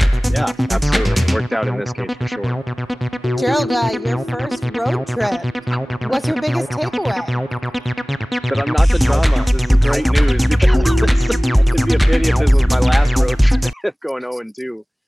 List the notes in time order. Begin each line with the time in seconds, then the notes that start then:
0.01 B2, kick, clap, closed hi-hat, shaker
0.13 B2, shaker
0.24 A1 B3, mid tom, open hi-hat, high conga, shaker
0.36 B2, closed hi-hat, shaker
0.47 B3, closed hi-hat, shaker
0.59 B2, high conga, shaker
0.70 F#1 F#3, open hi-hat, shaker
0.82 F#1 D3, closed hi-hat, shaker
0.93 B3, snare, clap, closed hi-hat, high conga, shaker
1.05 A2, snare, shaker
1.16 E2 B2, snare, open hi-hat, shaker
1.28 B2, snare, closed hi-hat, high conga, shaker
1.40 B2
1.52 B3
1.63 B2
1.75 C#3
1.86 B2
1.98 B2
2.09 B3
2.21 B2
2.32 B3
2.44 B2
2.55 C#3
2.67 B2
2.78 B2
2.90 B3
3.01 B2
3.13 B3
3.24 B2 F#4
3.36 C#3
3.47 B2 E4
3.59 B2
3.70 B3
3.82 B2
3.93 B3
4.05 B2
4.16 C#3
4.28 B2
4.39 B2
4.51 B3
4.62 B2
4.74 B3
4.86 B2
4.97 C#3
5.09 B2
5.21 B2
5.32 B3
5.44 B2
5.55 B3
5.67 B2
5.78 C#3
5.90 B2
6.01 B2
6.13 B3
6.24 B2
6.36 B3
6.47 B2
6.59 C#3
6.70 B2
6.82 B2
6.93 B3
7.05 B2
7.16 B3
7.28 B2
7.39 C#3
7.51 B2
7.62 B2
7.74 B3
7.86 B2
7.97 B3
8.09 C#3
8.21 A2
8.32 B3
8.44 B2
8.55 A2
8.67 B2
8.78 B1 B2, kick, closed hi-hat, crash, shaker
8.90 B3, closed hi-hat, shaker
9.01 B2, mid tom, open hi-hat, high conga, shaker
9.13 C#3, closed hi-hat, shaker
9.24 B2, kick, clap, closed hi-hat, shaker
9.36 B2, closed hi-hat, high conga, shaker
9.47 A1 B3, kick, open hi-hat, shaker
9.59 B2, closed hi-hat, shaker
9.70 B3, kick, closed hi-hat, mid tom, high conga, shaker
9.82 B2, closed hi-hat, shaker
9.93 C#3, open hi-hat, shaker
10.05 B1 B2, closed hi-hat, high conga, shaker
10.16 B2, kick, clap, closed hi-hat, shaker
10.28 A1 B3, closed hi-hat, mid tom, shaker
10.39 B1 B2, open hi-hat, high conga, shaker
10.51 B3, closed hi-hat, mid tom, shaker
10.62 B1 B2 F#4, kick, closed hi-hat, shaker
10.74 C#3, closed hi-hat, high conga, shaker
10.85 B2 E4, mid tom, open hi-hat, shaker
10.97 B2, closed hi-hat, shaker
11.09 B3, kick, clap, closed hi-hat, high conga, shaker
11.20 B2, closed hi-hat, shaker
11.32 A1 B3, open hi-hat, shaker
11.44 B2, closed hi-hat, high conga, shaker
11.55 C#3, kick, closed hi-hat, shaker
11.67 B2, closed hi-hat, shaker
11.78 B2, mid tom, open hi-hat, high conga, shaker
11.90 B1 B3, closed hi-hat, mid tom, shaker
12.01 B2, kick, clap, closed hi-hat, shaker
12.13 A1 B3, clap, closed hi-hat, high conga, shaker
12.24 B1 B2, open hi-hat, shaker
12.36 C#3, closed hi-hat, mid tom, shaker
12.47 B1 B2, kick, closed hi-hat, high conga, shaker
12.59 B2, closed hi-hat, shaker
12.70 B3, mid tom, open hi-hat, shaker
12.82 B2, closed hi-hat, high conga, shaker
12.93 B3, kick, clap, closed hi-hat, shaker
13.05 B2, closed hi-hat, shaker
13.16 A1 C#3, kick, open hi-hat, high conga, shaker
13.28 B2, closed hi-hat, shaker
13.39 B2, kick, closed hi-hat, mid tom, shaker
13.51 B3, closed hi-hat, high conga, shaker
13.62 B2, open hi-hat, shaker